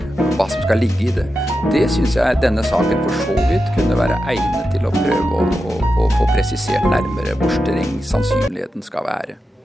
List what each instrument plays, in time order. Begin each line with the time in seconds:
0.00 upright bass C#2, brush sweep
0.18 grand piano F3 A#3 B3 D#4
0.30 snare, hi-hat pedal
0.48 grand piano D#5, snare
0.58 upright bass F#2, brush sweep
0.63 grand piano E5
0.88 snare, hi-hat pedal
1.06 snare
1.17 upright bass C#2, brush sweep
1.36 grand piano F#5
1.47 grand piano A#5, snare, hi-hat pedal
1.63 grand piano E3 G#3 A#3 D#4
1.75 upright bass A#1, brush sweep
2.04 snare, hi-hat pedal
2.21 muted upright bass stroke
2.33 upright bass C#2, grand piano E5, brush sweep
2.62 grand piano D#5, snare, hi-hat pedal
2.70 upright bass D#2, snare
2.78 upright bass C2, grand piano F3 G#3 B3 D#4 B4, snare
2.90 upright bass C#2, brush sweep
3.08 snare
3.19 grand piano C#5, snare, hi-hat pedal
3.37 upright bass B1, grand piano F5, kick, ride
3.48 upright bass G#1, brush sweep
3.77 upright bass A1, grand piano F3 A#3 B3 D#4, snare, hi-hat pedal
3.95 snare
4.05 upright bass A#1, grand piano A#5, brush sweep
4.35 grand piano G#5, snare, hi-hat pedal
4.51 grand piano E5, muted upright bass stroke, snare
4.64 upright bass F#1, brush sweep
4.92 upright bass C#2, grand piano F#3 G#3 C#4 D4 F#5, snare, hi-hat pedal
5.04 snare
5.11 grand piano A#5, snare
5.22 upright bass D#2, brush sweep
5.38 grand piano F#3 A#3 C#4 F4
5.51 upright bass E2, snare, hi-hat pedal
5.69 snare
5.79 upright bass A#1, grand piano A#5, brush sweep
6.09 grand piano G#5, snare, hi-hat pedal
6.27 grand piano F#5, snare
6.37 upright bass G#1, brush sweep
6.67 grand piano G#5, snare, hi-hat pedal
6.83 upright bass G1, grand piano F#3 A#3 C4 F4 C6
6.94 upright bass C2, brush sweep
7.25 snare, hi-hat pedal
7.40 grand piano F3 A#3 B3 D#4, snare
7.53 upright bass C#2, brush sweep
7.82 snare, hi-hat pedal
8.11 upright bass G#1, brush sweep
8.15 grand piano B4
8.31 grand piano C5
8.41 grand piano C#5, snare, hi-hat pedal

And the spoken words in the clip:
hva som skal ligge i det. Det syns jeg denne saken for så vidt kunne være egnet til å prøve å, å, å få presisert nærmere hvor streng sannsynligheten skal være.